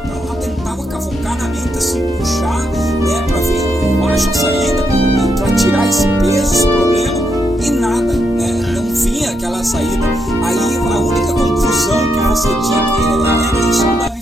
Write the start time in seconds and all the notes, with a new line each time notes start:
Already playing: D4 F5
0.04 F2, concert bass drum, snare
0.32 A3 C4 D#4 F4
0.57 C2 F4, concert bass drum, snare
0.86 A3 C4 D#4 F4
1.11 A#1 F3 D4 A#4, concert bass drum, snare, crash
1.40 A#3 D4 F4
1.52 snare
1.65 F2 F4, concert bass drum, snare
1.91 A#3 D4 F4 C5
2.07 snare
2.19 D#2 G3 D#4 G4 D5, concert bass drum, snare
2.45 G3 D#4 G4 C5, snare
2.59 snare
2.72 D#2 G4 D#5, concert bass drum, snare
2.87 snare
3.00 G3 D#4 G4 D5, snare
3.27 F2 A3 D#4 F4 C5, concert bass drum, snare
3.56 A3 D#4 F4
3.68 snare
3.81 C2 D#4, concert bass drum, snare
4.07 A3 D#4 F4 D#5
4.22 snare
4.35 F2 D4 F5, concert bass drum, snare
4.62 A3 D#4 F4 D#5, snare
4.76 snare
4.89 C2 C4 G5, concert bass drum, snare
5.03 snare
5.16 A3 D#4 F4 A4, snare
5.43 G2 A#3 D4 A#4, concert bass drum, snare, crash
5.70 C4
5.85 snare
5.97 G2 D4, concert bass drum, snare
6.26 C5
6.39 snare
6.51 F2 A#3 D4 F4 D5, concert bass drum, snare
6.78 D#4, snare
6.92 snare
7.05 F2 A3 D#4 F4, concert bass drum, snare
7.18 snare
7.30 A4, snare
7.58 A#2 A#3 D4 F4 A#4, concert bass drum, snare
8.00 snare
8.13 A#2, concert bass drum, snare
8.54 snare
8.66 A#2, concert bass drum, snare
9.19 A#2 A#4 A#5, concert bass drum, snare
9.46 A4 A5
9.72 D#2 G4 A#4 A#5, concert bass drum, snare, crash
9.88 snare
10.01 G3 A#3 D#4 G4 C5 C6, snare
10.27 A#1 F4 A#4 A#5, concert bass drum, snare
10.55 G3 A#3 D#4 G4, snare
10.68 snare
10.81 D2 A#4 A#5, concert bass drum
11.08 F3 A#3 F4 A#4 C5 C6, snare
11.35 D2 D5 D6, concert bass drum, snare
11.63 F3 A#3 F4 A#4 A#5, snare
11.76 snare
11.90 D#2 D#4 D#5 D#6, concert bass drum, snare, crash
12.04 snare
12.16 G3 A#3 D#4 G4 D5 D6, snare
12.43 A#1 G4 C5 C6, concert bass drum, snare
12.69 G3 A#3 D#4 G4 D5 D6, snare
12.85 snare
12.97 D#2 D#5 D#6, concert bass drum
13.24 G3 A#3 D#4 G4 F5 F6, snare
13.51 A#1 F4 A#4 A#5, concert bass drum, snare
13.78 G3 A#3 D#4 G4 G5, snare
13.92 snare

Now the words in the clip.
pra lá, tentava cavocar na mente, assim, puxar, né? Pra ver, eu acho a saída, e pra tirar esse peso, esse problema. E nada, né? Não vinha aquela saída. Aí a única conclusão que você tinha que era isso que o Davi